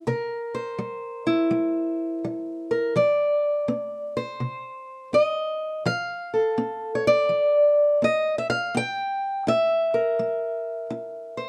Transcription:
steel-string acoustic guitar
0.07 C3 A#4
0.55 C5
0.79 G3
1.27 E4
1.51 G3
2.25 G3
2.71 A#4
2.96 F3 D5
3.68 C4
4.17 C5
4.40 C3
5.13 C4 D#5
5.86 F3 F5
6.34 A4
6.58 C4
6.95 C#5
7.07 D5
7.29 F3
8.02 C4 D#5
8.38 E5
8.50 F5
8.75 C4 G5
9.47 E4 E5
9.94 A#4
10.19 G3
10.90 E4
11.37 C5

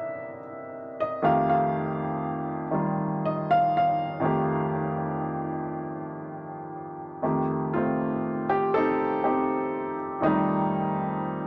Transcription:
upright piano
Already playing: C3 A#3 D4 E4 D#5 E5
1.00 D#5
1.22 F2 D#3 A3 G4 F5
1.50 F5
2.71 D#3 G3 F4
3.26 D#5
3.51 F5
3.77 F5
4.20 F2 D#3 A3
4.25 G4
7.22 F2 D#3 A3 G4
7.74 A3 C4 F4
8.49 G4
8.74 C4 D#4 A4
9.24 C4 D#4 G4
10.21 F2 D#3 A3 D#4
10.26 G3 G4

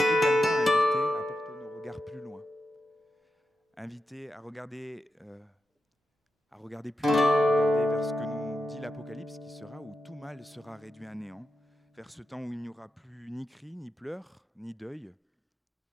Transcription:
guzheng
Already playing: F#4 A4 D5
0.00 B4
0.22 A4
0.43 A4
0.66 D5
7.04 D3
7.08 A3
7.14 D4
7.18 D5

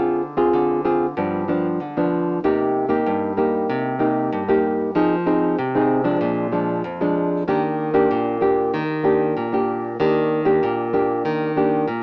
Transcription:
nylon-string guitar
Already playing: D3 C4 F4 G#4
0.37 C4 F4 G#4
0.53 D3
0.85 C4 F4 G#4
1.17 G2 F3 B3 D4
1.48 F3 B3 D4
1.80 D3
1.97 F3 B3 D4
2.44 C3 A#3 D#4 G4
2.89 A#3 D#4 G4
3.07 G2
3.37 A#3 D#4 G4
3.70 C3
3.99 A#3 D#4 G4
4.33 G2
4.49 A#3 D#4 G4
4.95 F3 C4 D#4 G#4
5.27 C4 D#4 G#4
5.59 C3
5.75 C4 D#4 G#4
6.04 F3 G#3 D4
6.21 A#2
6.52 F3 G#3 D4
6.84 F2
7.01 F3 G#3 D4
7.48 D#3 A#3 D4 G4
7.94 A#3 D4 G4
8.11 A#2
8.41 A#3 D4 G4
8.74 D#3
9.04 A#3 D4 G4
9.37 A#2
9.52 A#3 D4 G4
10.00 D#3 A#3 D4 G4
10.45 A#3 D4 G4
10.63 A#2
10.93 A#3 D4 G4
11.25 D#3
11.56 A#3 D4 G4
11.88 A#2

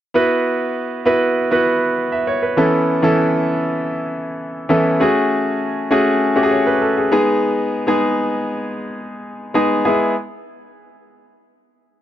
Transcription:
grand piano
0.14 B3 E4 F#4 B4
1.05 B3 E4 F#4 B4
1.51 B3 E4 F#4 B4
2.12 E5
2.27 C#5
2.43 B4
2.57 E3 B3 C#4 E4 A4
3.02 E3 B3 C#4 E4 A4
4.69 E3 B3 C#4 E4 A4
5.00 A3 C#4 F#4 G#4
5.91 A3 C#4 F#4 G#4
6.36 A3 C#4 F#4 G4
6.43 G#4
6.51 C#5
6.67 B4
6.82 A4
6.97 G#4
7.11 G#3 B3 D#4 G#4
7.87 G#3 B3 D#4 G#4
9.54 G#3 B3 D#4 G#4
9.85 G#3 B3 E4 G#4

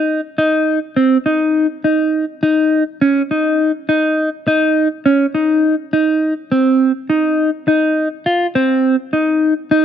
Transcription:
clean electric guitar
Already playing: D#4
0.38 D#4
0.96 C4
1.26 D#4
1.84 D#4
2.43 D#4
3.01 C#4
3.31 D#4
3.89 D#4
4.48 D#4
5.06 C#4
5.35 D#4
5.93 D#4
6.52 C4
7.10 D#4
7.68 D#4
8.26 F4
8.55 C4
9.13 D#4
9.71 D#4

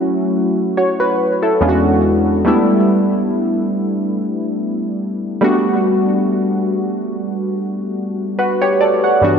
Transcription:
synth keys
Already playing: F#3 A3 C#4 E4 F#4
0.77 F#4 C#5
1.00 F#4 B4
1.42 E4 A4
1.61 E2 G#3 B3 C#4 D4 F4
1.69 F#4
2.45 G3 A3 B3 D4 E4
5.41 G3 A3 B3 D4 F#4
8.39 F#4 B4
8.62 G4 C#5
8.81 A4 D5
9.04 C#5 F#5
9.22 G2 E3 G3 B3 D4 F#4

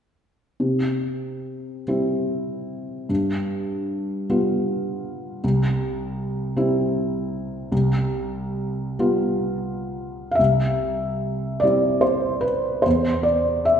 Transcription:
felt piano
0.60 C3
1.88 G3 C4 E4
3.09 G2
4.30 G3 B3 F4
5.44 C2
6.56 G3 C4 E4
7.72 C2
8.99 G3 B3 F4
10.31 E5 F5
10.39 C2
11.60 G3 C4 D5
11.64 E4
12.01 C5
12.41 B4
12.82 E2 C5
13.23 D5
13.65 E5

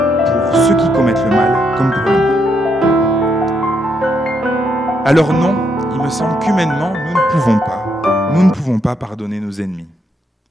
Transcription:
grand piano
Already playing: E2 B2 B3 C4 D4 D5 E5 G5 E6 G6
0.00 D6
0.19 E5
0.37 B2
0.53 C2 E4
0.76 G2
0.95 C5
1.15 E5
1.31 F#4 G5
1.55 C6
1.73 E6
1.92 G6
2.06 C#2 G4
2.29 C#3
2.46 A4
2.65 E5
2.82 D2 E4
3.02 A2
3.22 A4
3.41 F#5
3.63 C6
3.84 A5
4.01 C4 F#6
4.26 C7
4.43 B3 F#6
4.66 A5
4.88 F#5
5.09 A2
5.30 D2 B3
5.55 A2
5.77 A4
6.00 F#5
6.20 A3 A5
6.46 F#5
6.70 F#6
6.95 A6
7.15 C5 C6 F#6
7.41 A5
7.62 F#5
7.85 A2
8.04 G2 D5 D6
8.28 D3
8.49 B3

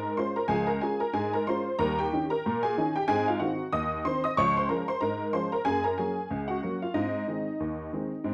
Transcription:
honky-tonk piano
Already playing: G#2 A#4 A#5
0.17 G#3 C#4 F4 C5 C6
0.36 A#4 A#5
0.48 C#2 F3 G#4 G#5
0.67 A#4 A#5
0.81 G#3 C#4 F4 G#4 G#5
1.00 A#4 A#5
1.13 G#2 G#4 G#5
1.33 A#4 A#5
1.47 G#3 C#4 F4 C5 C6
1.79 D#2 G3 A#4 A#5
1.99 G4 G5
2.13 D#3 C#4 D#4
2.30 A#4 A#5
2.46 A#2
2.63 G#4 G#5
2.78 D#3 C#4 D#4
2.96 G4 G5
3.08 G#2 C4 G#4 G#5
3.28 F4 F5
3.40 D#3 C4 D#4 F#4 F#5
3.73 D#2 D#5 D#6
4.05 D#3 C4 D#4 C5 C6
4.24 D#5 D#6
4.37 C#2 F3 C#5 C#6
4.57 C5 C6
4.69 F3 G#3 C#4 A#4 A#5
4.88 C5 C6
5.01 G#2 A#4 A#5
5.33 F3 G#3 C#4 C5 C6
5.52 A#4 A#5
5.65 F#2 A#3 G#4 G#5
5.84 A#4 A#5
5.98 F#3 A#3 C#4 G#4 G#5
6.31 C#2
6.48 F#4 F#5
6.63 F#3 A#3 C#4
6.82 F4 F5
6.94 G#2 C4 D#4 D#5
7.28 D#3 G#3 C4
7.60 D#2
7.93 D#3 G#3 C4
8.24 G#2 C4

